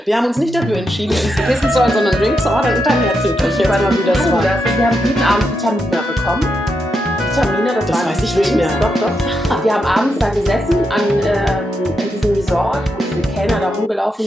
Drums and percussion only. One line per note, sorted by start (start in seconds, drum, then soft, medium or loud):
0.37 high tom medium
0.62 mid tom medium
0.75 mid tom medium
0.87 mid tom medium
1.12 floor tom medium
1.25 floor tom medium
1.37 kick loud
1.37 crash medium
1.49 closed hi-hat soft
1.62 kick medium
1.62 closed hi-hat medium
1.62 muted conga soft
1.75 closed hi-hat medium
1.75 high conga medium
1.88 snare medium
1.88 muted conga soft
2.00 closed hi-hat soft
2.13 kick medium
2.13 closed hi-hat medium
2.13 muted conga soft
2.13 low conga medium
2.24 closed hi-hat medium
2.38 kick medium
2.38 closed hi-hat medium
2.38 muted conga soft
2.38 low conga medium
2.50 closed hi-hat soft
2.62 closed hi-hat medium
2.62 high conga medium
2.75 closed hi-hat soft
2.75 high conga medium
2.89 snare loud
2.89 muted conga soft
2.89 high conga medium
3.02 snare soft
3.14 snare soft
3.14 open hi-hat medium
3.14 high conga soft
3.26 closed hi-hat medium
3.26 low conga medium
3.39 kick loud
3.39 closed hi-hat medium
3.52 closed hi-hat soft
3.65 kick medium
3.65 closed hi-hat medium
3.65 muted conga soft
3.77 closed hi-hat medium
3.77 high conga medium
3.90 snare loud
3.90 muted conga soft
4.15 kick medium
4.15 closed hi-hat medium
4.15 muted conga soft
4.15 low conga medium
4.27 closed hi-hat soft
4.40 snare soft
4.40 muted conga soft
4.40 low conga medium
4.65 snare medium
4.65 muted conga soft
4.65 high conga medium
4.79 high conga medium
4.90 snare medium
4.90 muted conga soft
4.90 high conga medium
5.04 snare medium
5.16 snare medium
5.16 high conga soft
5.29 snare medium
5.29 low conga medium
5.41 kick loud
5.41 closed hi-hat medium
5.54 closed hi-hat soft
5.66 closed hi-hat medium
5.79 closed hi-hat medium
5.93 snare medium
6.04 closed hi-hat soft
6.17 kick medium
6.17 closed hi-hat medium
6.29 closed hi-hat soft
6.41 kick medium
6.41 closed hi-hat medium
6.54 closed hi-hat soft
6.67 kick medium
6.67 closed hi-hat medium
6.80 closed hi-hat soft
6.94 snare medium
7.06 closed hi-hat soft
7.18 snare soft
7.18 closed hi-hat medium
7.30 closed hi-hat soft
7.43 kick medium
7.43 closed hi-hat medium
7.69 closed hi-hat medium
7.81 closed hi-hat medium
7.94 snare medium
8.19 kick medium
8.19 closed hi-hat medium
8.31 snare soft
8.31 closed hi-hat soft
8.44 closed hi-hat medium
8.69 closed hi-hat medium
8.82 kick medium
8.82 closed hi-hat soft
8.95 snare medium
9.20 kick medium
9.20 closed hi-hat medium
9.32 closed hi-hat soft
9.45 kick loud
9.45 closed hi-hat medium
9.57 closed hi-hat soft
9.70 closed hi-hat medium
9.83 closed hi-hat soft
9.96 snare medium
10.21 kick medium
10.21 closed hi-hat medium
10.33 snare soft
10.33 closed hi-hat soft
10.45 kick medium
10.45 closed hi-hat medium
10.71 kick medium
10.71 closed hi-hat medium
10.84 closed hi-hat soft
10.97 snare medium
11.10 closed hi-hat soft
11.22 closed hi-hat medium
11.34 closed hi-hat soft
11.47 kick loud
11.47 closed hi-hat medium
11.73 closed hi-hat medium
11.85 closed hi-hat soft
11.98 snare medium
12.10 closed hi-hat soft
12.23 kick medium
12.23 closed hi-hat medium
12.35 closed hi-hat soft
12.48 kick medium
12.48 closed hi-hat medium
12.73 closed hi-hat medium
12.86 kick medium
12.86 closed hi-hat soft
13.00 snare medium
13.24 kick medium
13.24 closed hi-hat medium
13.36 closed hi-hat soft
13.49 kick medium
13.49 closed hi-hat medium
13.62 closed hi-hat soft
13.74 closed hi-hat medium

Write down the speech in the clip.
Wir haben uns nicht dafür entschieden, ins Kissen zu heulen, sondern einen Drink zu ordern und dann erzählt euch jetzt mal, wie das war. Das? Also wir haben jeden Abend Vitamina bekommen. Vitamine, das, Das waren weiß die ich nicht Drinks. mehr. Doch, doch. Wir haben abends da gesessen an, ähm, in diesem Resort, wo diese Kellner da rumgelaufen